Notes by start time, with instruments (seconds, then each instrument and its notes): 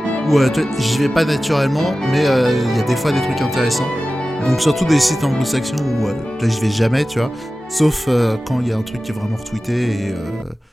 Already playing: grand piano A1 A2 A3 E4 A4, violin E4
0.03 grand piano A1 A2, cello E4, violin E5
0.15 cello D4, violin D5
0.26 grand piano A3 E4 A4, cello C#4, violin C#5
0.47 grand piano C#2 C#3, cello A3, violin F#4 A4
0.69 grand piano A3 E4 A4
0.91 grand piano C#2 C#3, violin E4
1.13 grand piano A3 E4 A4
1.34 grand piano C#2 C#3, violin A4
1.56 grand piano A3 E4 A4
1.78 grand piano G1 G2, cello E4, violin G4 E5
2.00 grand piano A3 C#4 A4, cello F#4, violin F#5
2.22 grand piano G1 G2, violin E4 G5, cello G4
2.44 grand piano A3 C#4 A4, cello A4, violin A5
2.65 grand piano G1 G2, cello G4, violin B4 G5
2.77 cello F#4, violin F#5
2.87 grand piano A3 C#4 A4, cello E4, violin E5
3.09 grand piano F#1 F#2, cello F#4, violin A4 F#5
3.30 grand piano A3 D4 A4, cello G4, violin G5
3.53 grand piano F#1 F#2, violin F#4 A5, cello A4
3.74 grand piano A3 D4 A4, cello B4, violin B5
3.95 grand piano F#1 F#2, violin A4 A5, cello A4
4.08 cello G4, violin G5
4.18 grand piano A3 D4 A4, cello F#4, violin F#5
4.40 grand piano B1 B2, cello D#4, violin B4 D#5
4.62 grand piano A3 F#4 B4, cello E4, violin E5
4.85 grand piano E1 E2, cello F#4, violin F#5
5.08 grand piano G3 G4 B4, cello G4, violin G5
5.31 grand piano A1 A2, cello E4, violin G4 E5
5.42 cello D4, violin D5
5.53 grand piano A3 G4 A4, cello C#4, violin C#5
5.77 grand piano D2 D3, cello C#4, violin F#4 C#5
6.01 grand piano A3 F#4 A4
6.24 grand piano D2 D3, cello D4, violin F#4 D5
6.48 grand piano A3 F#4 A4, violin G4
6.71 grand piano D2 D3, violin A4
6.94 grand piano A3 F#4 A4, violin B4
7.17 grand piano D2, cello D4, violin A4 B4
7.40 grand piano A3, cello E4
7.62 cello F#4, grand piano F#4, violin A4
7.84 cello G4, grand piano A4
8.06 cello F#4, grand piano F#4, violin B4
8.19 cello E4
8.28 grand piano A2, cello D4
8.50 grand piano F#2, cello A3, violin A4 D5
8.73 grand piano A3
8.95 grand piano D4, violin D5
9.17 grand piano A4
9.39 grand piano D4
9.60 grand piano F#3
9.82 grand piano A2, cello C#4, violin C#5 E5
10.04 grand piano A3, cello D4
10.26 cello E4, grand piano E4, violin C#5